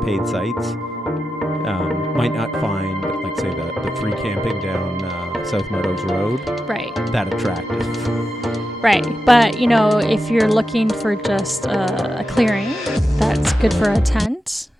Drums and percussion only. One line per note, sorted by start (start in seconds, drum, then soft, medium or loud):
0.08 closed hi-hat medium
0.18 closed hi-hat medium
0.57 closed hi-hat medium
0.68 closed hi-hat soft
1.06 closed hi-hat medium
1.17 closed hi-hat soft
1.41 cross-stick medium
1.55 closed hi-hat medium
1.66 closed hi-hat soft
1.91 cross-stick medium
2.04 closed hi-hat medium
2.15 closed hi-hat soft
2.54 closed hi-hat medium
2.64 closed hi-hat soft
3.03 closed hi-hat medium
3.13 closed hi-hat soft
3.38 cross-stick medium
3.52 closed hi-hat medium
3.63 closed hi-hat soft
3.87 cross-stick medium
4.01 closed hi-hat medium
4.12 closed hi-hat soft
4.50 cross-stick medium
4.50 closed hi-hat medium
4.61 closed hi-hat soft
4.99 closed hi-hat medium
5.10 closed hi-hat soft
5.35 cross-stick medium
5.49 closed hi-hat medium
5.59 closed hi-hat soft
5.84 cross-stick medium
5.98 closed hi-hat medium
6.09 closed hi-hat soft
6.47 closed hi-hat medium
6.58 closed hi-hat soft
6.96 closed hi-hat medium
7.07 closed hi-hat soft
7.31 cross-stick medium
7.45 closed hi-hat medium
7.56 closed hi-hat soft
7.81 cross-stick medium
7.94 closed hi-hat medium
8.05 closed hi-hat soft
8.44 closed hi-hat medium
8.54 closed hi-hat soft
8.93 closed hi-hat medium
9.04 closed hi-hat medium
9.28 cross-stick medium
9.42 closed hi-hat medium
9.53 closed hi-hat medium
9.77 cross-stick medium
9.91 closed hi-hat medium
10.02 closed hi-hat soft
10.40 closed hi-hat medium
10.51 closed hi-hat medium
10.90 closed hi-hat medium
11.00 closed hi-hat medium
11.25 cross-stick medium
11.39 closed hi-hat medium
11.50 closed hi-hat medium
11.74 cross-stick medium
11.88 closed hi-hat medium
11.99 closed hi-hat medium
12.37 cross-stick medium
12.37 closed hi-hat medium
12.48 closed hi-hat medium
12.86 closed hi-hat medium
12.97 kick loud
12.97 closed hi-hat medium
12.97 crash loud
13.22 cross-stick medium
13.22 open hi-hat loud
13.35 closed hi-hat medium
13.46 kick loud
13.46 clap loud
13.46 closed hi-hat medium
13.71 cross-stick medium
13.71 open hi-hat loud
13.85 closed hi-hat medium
13.95 kick loud
13.95 closed hi-hat medium
14.20 open hi-hat loud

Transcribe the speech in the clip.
paid sites um, might not find like say the the free camping down uh, South Meadows Road Right. that attractive. Right. But, you know, if you're looking for just uh, a clearing, that's good for a tent,